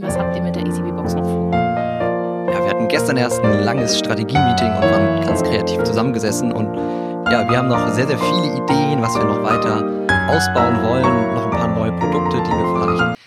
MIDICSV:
0, 0, Header, 1, 2, 480
1, 0, Start_track
1, 0, Key_signature, -2, "major"
1, 0, Tempo, 480000
1, 80, Time_signature, 3, 2, 24, 8
1, 2960, Tempo, 468019
1, 5360, Tempo, 490597
1, 7280, Tempo, 473934
1, 11120, Tempo, 484653
1, 13195, End_track
2, 0, Start_track
2, 0, Title_t, "Grand piano"
2, 0, Program_c, 0, 0
2, 75, Note_on_c, 0, 74, 53
2, 88, Note_on_c, 0, 41, 46
2, 148, Note_off_c, 0, 74, 0
2, 156, Note_on_c, 0, 72, 44
2, 221, Note_on_c, 0, 74, 48
2, 223, Note_off_c, 0, 72, 0
2, 289, Control_c, 0, 64, 127
2, 550, Note_off_c, 0, 41, 0
2, 554, Note_on_c, 0, 53, 34
2, 562, Note_on_c, 0, 58, 36
2, 569, Note_on_c, 0, 62, 35
2, 1000, Note_off_c, 0, 53, 0
2, 1003, Note_off_c, 0, 58, 0
2, 1007, Note_off_c, 0, 62, 0
2, 1042, Note_on_c, 0, 41, 44
2, 1043, Note_off_c, 0, 74, 0
2, 1044, Note_on_c, 0, 57, 33
2, 1045, Note_on_c, 0, 53, 30
2, 1052, Note_on_c, 0, 65, 29
2, 1054, Control_c, 0, 64, 0
2, 1254, Control_c, 0, 64, 127
2, 1491, Note_off_c, 0, 53, 0
2, 1491, Note_off_c, 0, 57, 0
2, 1495, Note_off_c, 0, 65, 0
2, 1515, Note_off_c, 0, 41, 0
2, 1525, Note_on_c, 0, 77, 74
2, 1531, Note_on_c, 0, 46, 50
2, 1545, Control_c, 0, 64, 0
2, 1744, Control_c, 0, 64, 127
2, 1767, Note_on_c, 0, 75, 62
2, 1768, Note_off_c, 0, 77, 0
2, 1995, Note_off_c, 0, 46, 0
2, 2003, Note_on_c, 0, 74, 61
2, 2007, Note_off_c, 0, 75, 0
2, 2009, Note_on_c, 0, 53, 34
2, 2013, Note_on_c, 0, 58, 37
2, 2014, Note_on_c, 0, 65, 42
2, 2022, Control_c, 0, 64, 0
2, 2444, Note_off_c, 0, 53, 0
2, 2446, Note_off_c, 0, 58, 0
2, 2446, Note_off_c, 0, 65, 0
2, 2478, Note_on_c, 0, 53, 39
2, 2480, Note_on_c, 0, 72, 64
2, 2481, Note_off_c, 0, 74, 0
2, 2483, Note_on_c, 0, 58, 36
2, 2491, Note_on_c, 0, 65, 39
2, 2916, Note_off_c, 0, 53, 0
2, 2918, Note_off_c, 0, 58, 0
2, 2922, Note_off_c, 0, 65, 0
2, 2950, Note_on_c, 0, 70, 66
2, 2957, Note_off_c, 0, 72, 0
2, 2957, Note_on_c, 0, 46, 51
2, 3140, Control_c, 0, 64, 127
2, 3317, Note_off_c, 0, 70, 0
2, 3322, Note_on_c, 0, 72, 57
2, 3427, Note_off_c, 0, 46, 0
2, 3442, Note_off_c, 0, 72, 0
2, 3452, Note_on_c, 0, 74, 78
2, 3455, Note_on_c, 0, 55, 41
2, 3456, Control_c, 0, 64, 0
2, 3462, Note_on_c, 0, 58, 45
2, 3467, Note_on_c, 0, 63, 43
2, 3797, Note_on_c, 0, 75, 65
2, 3806, Note_off_c, 0, 74, 0
2, 3886, Note_off_c, 0, 55, 0
2, 3890, Note_off_c, 0, 58, 0
2, 3892, Note_off_c, 0, 63, 0
2, 3913, Note_on_c, 0, 55, 46
2, 3920, Note_on_c, 0, 58, 42
2, 3926, Note_on_c, 0, 63, 46
2, 4157, Note_off_c, 0, 75, 0
2, 4352, Note_off_c, 0, 55, 0
2, 4356, Note_off_c, 0, 58, 0
2, 4359, Note_off_c, 0, 63, 0
2, 4387, Note_on_c, 0, 78, 92
2, 4389, Note_on_c, 0, 42, 60
2, 4575, Control_c, 0, 64, 127
2, 4624, Note_on_c, 0, 76, 80
2, 4631, Note_off_c, 0, 78, 0
2, 4857, Note_off_c, 0, 42, 0
2, 4868, Note_on_c, 0, 73, 93
2, 4869, Note_off_c, 0, 76, 0
2, 4878, Note_on_c, 0, 52, 48
2, 4879, Note_on_c, 0, 58, 47
2, 4886, Note_on_c, 0, 64, 47
2, 5320, Note_off_c, 0, 52, 0
2, 5321, Note_off_c, 0, 58, 0
2, 5324, Note_off_c, 0, 64, 0
2, 5345, Note_on_c, 0, 72, 57
2, 5352, Note_on_c, 0, 41, 53
2, 5353, Note_on_c, 0, 53, 39
2, 5356, Note_off_c, 0, 73, 0
2, 5361, Note_on_c, 0, 57, 42
2, 5361, Note_on_c, 0, 63, 39
2, 5375, Control_c, 0, 64, 0
2, 5534, Control_c, 0, 64, 127
2, 5795, Note_off_c, 0, 53, 0
2, 5799, Note_off_c, 0, 57, 0
2, 5799, Note_off_c, 0, 63, 0
2, 5819, Note_off_c, 0, 41, 0
2, 5830, Note_off_c, 0, 72, 0
2, 5838, Note_on_c, 0, 70, 59
2, 5844, Note_on_c, 0, 46, 48
2, 5853, Control_c, 0, 64, 0
2, 6026, Control_c, 0, 64, 127
2, 6309, Note_off_c, 0, 46, 0
2, 6317, Note_on_c, 0, 58, 37
2, 6319, Note_on_c, 0, 53, 34
2, 6323, Note_on_c, 0, 62, 40
2, 6762, Note_off_c, 0, 58, 0
2, 6763, Note_off_c, 0, 53, 0
2, 6765, Note_off_c, 0, 62, 0
2, 6794, Note_on_c, 0, 53, 37
2, 6797, Note_on_c, 0, 58, 34
2, 6802, Note_on_c, 0, 62, 34
2, 6803, Note_off_c, 0, 70, 0
2, 6818, Control_c, 0, 64, 0
2, 7238, Note_off_c, 0, 53, 0
2, 7239, Note_off_c, 0, 58, 0
2, 7241, Note_off_c, 0, 62, 0
2, 7279, Note_on_c, 0, 89, 83
2, 7280, Note_on_c, 0, 46, 51
2, 7282, Note_on_c, 0, 77, 63
2, 7465, Control_c, 0, 64, 127
2, 7507, Note_off_c, 0, 77, 0
2, 7512, Note_on_c, 0, 87, 67
2, 7522, Note_off_c, 0, 89, 0
2, 7528, Note_on_c, 0, 75, 47
2, 7751, Note_off_c, 0, 46, 0
2, 7752, Note_off_c, 0, 75, 0
2, 7757, Note_on_c, 0, 86, 66
2, 7760, Note_off_c, 0, 87, 0
2, 7765, Note_on_c, 0, 53, 38
2, 7767, Note_on_c, 0, 58, 41
2, 7770, Note_on_c, 0, 82, 52
2, 7771, Note_on_c, 0, 74, 54
2, 7773, Note_on_c, 0, 62, 43
2, 8208, Note_off_c, 0, 53, 0
2, 8209, Note_off_c, 0, 58, 0
2, 8212, Note_off_c, 0, 62, 0
2, 8218, Note_off_c, 0, 74, 0
2, 8218, Note_off_c, 0, 82, 0
2, 8237, Note_on_c, 0, 84, 64
2, 8245, Note_off_c, 0, 86, 0
2, 8246, Note_on_c, 0, 53, 40
2, 8250, Note_on_c, 0, 58, 42
2, 8254, Note_on_c, 0, 72, 49
2, 8257, Note_on_c, 0, 62, 39
2, 8258, Control_c, 0, 64, 0
2, 8687, Note_off_c, 0, 53, 0
2, 8690, Note_off_c, 0, 58, 0
2, 8693, Note_off_c, 0, 62, 0
2, 8699, Note_off_c, 0, 72, 0
2, 8721, Note_on_c, 0, 82, 72
2, 8724, Note_off_c, 0, 84, 0
2, 8728, Note_on_c, 0, 79, 52
2, 8730, Note_on_c, 0, 46, 52
2, 8731, Note_on_c, 0, 70, 52
2, 8941, Control_c, 0, 64, 127
2, 9061, Note_off_c, 0, 79, 0
2, 9062, Note_off_c, 0, 70, 0
2, 9076, Note_on_c, 0, 84, 59
2, 9082, Note_off_c, 0, 82, 0
2, 9191, Note_off_c, 0, 46, 0
2, 9192, Note_on_c, 0, 55, 46
2, 9193, Note_on_c, 0, 86, 81
2, 9194, Note_on_c, 0, 58, 46
2, 9200, Note_off_c, 0, 84, 0
2, 9200, Note_on_c, 0, 63, 43
2, 9206, Note_on_c, 0, 74, 60
2, 9539, Note_off_c, 0, 74, 0
2, 9553, Note_on_c, 0, 87, 73
2, 9558, Note_off_c, 0, 86, 0
2, 9568, Note_on_c, 0, 75, 55
2, 9637, Note_off_c, 0, 55, 0
2, 9638, Note_off_c, 0, 58, 0
2, 9641, Note_off_c, 0, 63, 0
2, 9685, Note_on_c, 0, 55, 42
2, 9687, Note_on_c, 0, 58, 44
2, 9692, Control_c, 0, 64, 0
2, 9693, Note_on_c, 0, 63, 46
2, 9901, Note_off_c, 0, 75, 0
2, 9918, Note_off_c, 0, 87, 0
2, 10122, Note_off_c, 0, 55, 0
2, 10123, Note_off_c, 0, 58, 0
2, 10126, Note_off_c, 0, 63, 0
2, 10144, Note_on_c, 0, 92, 99
2, 10150, Note_on_c, 0, 42, 61
2, 10154, Note_on_c, 0, 80, 71
2, 10354, Control_c, 0, 64, 127
2, 10378, Note_on_c, 0, 90, 74
2, 10379, Note_off_c, 0, 80, 0
2, 10389, Note_on_c, 0, 78, 60
2, 10391, Note_off_c, 0, 92, 0
2, 10616, Note_off_c, 0, 78, 0
2, 10618, Note_off_c, 0, 42, 0
2, 10628, Note_off_c, 0, 90, 0
2, 10628, Note_on_c, 0, 54, 50
2, 10629, Note_on_c, 0, 88, 85
2, 10634, Note_on_c, 0, 58, 51
2, 10634, Note_on_c, 0, 82, 67
2, 10638, Note_on_c, 0, 64, 57
2, 10638, Note_on_c, 0, 76, 74
2, 11075, Note_off_c, 0, 54, 0
2, 11078, Note_off_c, 0, 58, 0
2, 11080, Note_off_c, 0, 64, 0
2, 11084, Note_off_c, 0, 82, 0
2, 11087, Note_off_c, 0, 76, 0
2, 11102, Note_on_c, 0, 85, 85
2, 11109, Note_on_c, 0, 54, 45
2, 11111, Note_on_c, 0, 82, 61
2, 11112, Note_on_c, 0, 58, 48
2, 11116, Note_off_c, 0, 88, 0
2, 11116, Note_on_c, 0, 73, 62
2, 11119, Note_on_c, 0, 64, 50
2, 11130, Control_c, 0, 64, 0
2, 11551, Note_off_c, 0, 54, 0
2, 11553, Note_off_c, 0, 58, 0
2, 11557, Note_off_c, 0, 64, 0
2, 11558, Note_off_c, 0, 82, 0
2, 11561, Note_off_c, 0, 73, 0
2, 11581, Note_on_c, 0, 86, 68
2, 11584, Note_on_c, 0, 41, 58
2, 11588, Note_off_c, 0, 85, 0
2, 11591, Note_on_c, 0, 82, 49
2, 11598, Note_on_c, 0, 74, 52
2, 11788, Control_c, 0, 64, 127
2, 12044, Note_off_c, 0, 82, 0
2, 12047, Note_off_c, 0, 74, 0
2, 12059, Note_off_c, 0, 41, 0
2, 12066, Note_on_c, 0, 82, 75
2, 12073, Note_off_c, 0, 86, 0
2, 12073, Note_on_c, 0, 50, 39
2, 12080, Note_on_c, 0, 58, 41
2, 12084, Note_on_c, 0, 65, 45
2, 12189, Note_on_c, 0, 84, 59
2, 12194, Note_off_c, 0, 82, 0
2, 12311, Note_on_c, 0, 82, 60
2, 12315, Note_off_c, 0, 84, 0
2, 12436, Note_off_c, 0, 82, 0
2, 12437, Note_on_c, 0, 81, 60
2, 12519, Note_off_c, 0, 50, 0
2, 12522, Note_off_c, 0, 58, 0
2, 12524, Note_off_c, 0, 65, 0
2, 12560, Note_off_c, 0, 81, 0
2, 12562, Note_on_c, 0, 82, 73
2, 12567, Note_on_c, 0, 53, 41
2, 12571, Note_on_c, 0, 41, 56
2, 12573, Control_c, 0, 64, 0
2, 12574, Note_on_c, 0, 57, 38
2, 12583, Note_on_c, 0, 65, 38
2, 12683, Note_off_c, 0, 82, 0
2, 12693, Note_on_c, 0, 84, 58
2, 12791, Control_c, 0, 64, 127
2, 12804, Note_on_c, 0, 86, 69
2, 12808, Note_off_c, 0, 84, 0
2, 12924, Note_off_c, 0, 86, 0
2, 12929, Note_on_c, 0, 87, 58
2, 13005, Note_off_c, 0, 53, 0
2, 13009, Note_off_c, 0, 57, 0
2, 13013, Note_off_c, 0, 65, 0
2, 13033, Note_off_c, 0, 41, 0
2, 13039, Note_on_c, 0, 89, 83
2, 13045, Note_off_c, 0, 87, 0
2, 13045, Note_on_c, 0, 46, 54
2, 13052, Control_c, 0, 64, 0
2, 13054, Note_on_c, 0, 77, 59
2, 13195, Note_off_c, 0, 46, 0
2, 13195, Note_off_c, 0, 77, 0
2, 13195, Note_off_c, 0, 89, 0
2, 13195, End_track
0, 0, End_of_file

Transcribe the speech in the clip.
Was habt ihr mit der EasyB-Box noch vor? Ja, wir hatten gestern erst ein langes Strategie-Meeting und waren ganz kreativ zusammengesessen und ja, wir haben noch sehr, sehr viele Ideen, was wir noch weiter ausbauen wollen, noch ein paar neue Produkte, die wir vielleicht